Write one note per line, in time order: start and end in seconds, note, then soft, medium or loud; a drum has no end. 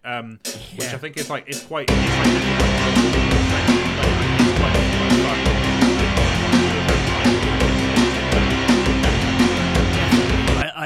0.45 closed hi-hat medium
0.80 closed hi-hat medium
1.17 closed hi-hat medium
1.52 closed hi-hat medium
1.88 2.04 C2 loud
1.88 2.05 C3 loud
1.88 2.05 G3 loud
1.88 2.07 C4 loud
1.88 kick loud
1.88 crash medium
2.05 2.23 C2 medium
2.05 2.23 C3 medium
2.05 2.23 G3 medium
2.05 2.24 C4 loud
2.05 crash medium
2.24 2.41 C2 loud
2.24 2.41 C3 medium
2.24 2.41 G3 medium
2.24 2.43 C4 medium
2.24 snare loud
2.24 crash medium
2.41 2.59 C2 medium
2.41 2.58 C3 medium
2.41 2.59 G3 medium
2.41 2.60 C4 loud
2.41 crash medium
2.59 2.95 C2 loud
2.59 2.76 C3 loud
2.59 2.77 G3 loud
2.59 2.79 C4 loud
2.59 kick loud
2.59 crash medium
2.77 2.94 C3 medium
2.77 2.95 G3 medium
2.77 2.96 C4 medium
2.77 crash medium
2.95 3.12 C2 loud
2.95 3.12 C3 medium
2.95 3.13 G3 medium
2.95 3.14 C4 loud
2.95 snare loud
2.95 crash medium
3.13 3.30 C2 medium
3.13 3.30 C3 medium
3.13 3.31 G3 medium
3.13 4.76 C4 loud
3.13 kick medium
3.13 crash medium
3.31 3.66 F1 medium
3.31 3.48 F2 loud
3.31 3.49 C3 loud
3.31 3.50 F3 loud
3.31 kick loud
3.31 crash medium
3.49 3.67 F2 medium
3.49 3.67 C3 medium
3.49 3.68 F3 loud
3.49 crash medium
3.67 3.85 F1 medium
3.67 3.84 F2 medium
3.67 3.85 C3 medium
3.67 3.85 F3 medium
3.67 snare loud
3.67 crash medium
3.85 4.03 F1 loud
3.85 4.02 F2 medium
3.85 4.03 C3 medium
3.85 4.04 F3 loud
3.85 crash medium
4.03 4.20 F1 loud
4.03 4.21 F2 loud
4.03 4.22 C3 loud
4.03 4.23 F3 loud
4.03 kick loud
4.03 crash medium
4.21 4.38 C2 medium
4.21 4.38 F2 medium
4.21 4.39 C3 medium
4.21 4.39 F3 loud
4.21 crash medium
4.39 4.56 A1 loud
4.39 4.56 F2 loud
4.39 4.57 C3 loud
4.39 4.57 F3 loud
4.39 snare loud
4.39 crash medium
4.56 4.74 F1 medium
4.56 4.74 F2 medium
4.56 4.74 C3 medium
4.56 4.74 F3 medium
4.56 kick medium
4.56 crash medium
4.74 4.92 C2 medium
4.74 4.91 C3 medium
4.74 4.92 G3 loud
4.74 4.93 C4 loud
4.74 kick loud
4.74 crash medium
4.92 5.10 C2 medium
4.92 5.09 C3 medium
4.92 5.10 G3 medium
4.92 5.11 C4 medium
4.92 crash medium
5.10 5.27 C2 loud
5.10 5.28 C3 medium
5.10 5.28 G3 medium
5.10 5.29 C4 medium
5.10 snare loud
5.10 crash medium
5.28 5.45 C2 medium
5.28 5.45 C3 medium
5.28 5.45 G3 medium
5.28 5.47 C4 medium
5.28 crash medium
5.46 5.81 C2 loud
5.46 5.62 C3 loud
5.46 5.62 G3 loud
5.46 5.64 C4 loud
5.46 kick loud
5.46 crash medium
5.63 5.79 C3 medium
5.63 5.80 G3 medium
5.63 5.82 C4 medium
5.63 crash medium
5.81 5.99 C2 loud
5.81 5.97 C3 medium
5.81 5.98 G3 medium
5.81 5.99 C4 loud
5.81 snare loud
5.81 crash medium
5.99 6.17 E2 medium
5.99 6.16 C3 medium
5.99 6.16 G3 medium
5.99 7.62 C4 medium
5.99 kick medium
5.99 crash medium
6.17 6.52 F1 medium
6.17 6.34 F2 loud
6.17 6.34 C3 loud
6.17 6.35 F3 loud
6.17 kick loud
6.17 crash medium
6.35 6.52 F2 medium
6.35 6.53 C3 loud
6.35 6.53 F3 loud
6.35 crash medium
6.52 6.70 F1 medium
6.52 6.70 F2 medium
6.52 6.70 C3 medium
6.52 6.71 F3 medium
6.52 snare loud
6.52 crash medium
6.70 6.88 F1 loud
6.70 6.88 F2 medium
6.70 6.89 C3 medium
6.70 6.89 F3 loud
6.70 crash medium
6.88 7.06 F1 loud
6.88 7.06 F2 loud
6.88 7.06 C3 loud
6.88 7.07 F3 loud
6.88 kick loud
6.88 crash medium
7.07 7.24 C2 medium
7.07 7.23 F2 medium
7.07 7.24 C3 medium
7.07 7.25 F3 medium
7.07 crash medium
7.24 7.42 A1 loud
7.24 7.42 F2 medium
7.24 7.43 C3 loud
7.24 7.43 F3 loud
7.24 snare loud
7.24 crash medium
7.42 7.60 B1 medium
7.42 7.60 F2 medium
7.42 7.59 C3 medium
7.42 7.61 F3 medium
7.42 kick medium
7.42 crash medium
7.60 7.77 C2 medium
7.60 7.78 C3 medium
7.60 7.79 G3 loud
7.60 7.80 C4 loud
7.60 kick loud
7.60 crash medium
7.78 7.96 C2 medium
7.78 7.96 C3 medium
7.78 7.97 G3 medium
7.78 7.98 C4 medium
7.78 crash medium
7.96 8.14 C2 loud
7.96 8.13 C3 medium
7.96 8.14 G3 medium
7.96 8.15 C4 medium
7.96 snare loud
7.96 crash medium
8.14 8.31 C2 medium
8.14 8.31 C3 medium
8.14 8.32 G3 medium
8.14 8.33 C4 medium
8.14 crash medium
8.31 8.67 C2 loud
8.31 8.49 C3 loud
8.31 8.50 G3 loud
8.31 8.51 C4 loud
8.31 kick loud
8.31 crash medium
8.50 8.68 C3 medium
8.50 8.68 G3 medium
8.50 8.70 C4 medium
8.50 crash medium
8.68 8.85 C2 medium
8.68 8.86 C3 medium
8.68 8.87 G3 medium
8.68 8.88 C4 medium
8.68 snare loud
8.68 crash medium
8.86 9.03 C2 medium
8.86 9.03 C3 medium
8.86 9.04 G3 medium
8.86 10.48 C4 medium
8.86 kick medium
8.86 crash medium
9.03 9.39 F1 loud
9.03 9.21 F2 loud
9.03 9.21 C3 loud
9.03 9.22 F3 loud
9.03 kick loud
9.03 crash medium
9.21 9.39 F2 medium
9.21 9.40 C3 loud
9.21 9.40 F3 loud
9.21 crash medium
9.39 9.57 F1 loud
9.39 9.57 F2 medium
9.39 9.58 C3 medium
9.39 9.58 F3 loud
9.39 snare loud
9.39 crash medium
9.57 9.75 F1 loud
9.57 9.75 F2 medium
9.57 9.75 C3 medium
9.57 9.76 F3 medium
9.57 crash medium
9.74 9.93 F1 loud
9.74 9.92 F2 loud
9.74 9.93 C3 loud
9.74 9.94 F3 loud
9.74 kick loud
9.74 crash medium
9.93 10.11 C2 medium
9.93 10.10 F2 medium
9.93 10.11 C3 medium
9.93 10.12 F3 medium
9.93 crash medium
10.11 10.29 A1 medium
10.11 10.29 F2 medium
10.11 10.30 C3 medium
10.11 10.30 F3 medium
10.11 snare loud
10.11 crash medium
10.29 10.47 F1 medium
10.29 10.47 F2 medium
10.29 10.46 C3 medium
10.29 10.47 F3 medium
10.29 kick medium
10.29 crash medium
10.47 10.62 C2 medium
10.47 10.62 C3 loud
10.47 10.62 G3 loud
10.47 10.62 C4 loud
10.47 kick loud
10.47 crash medium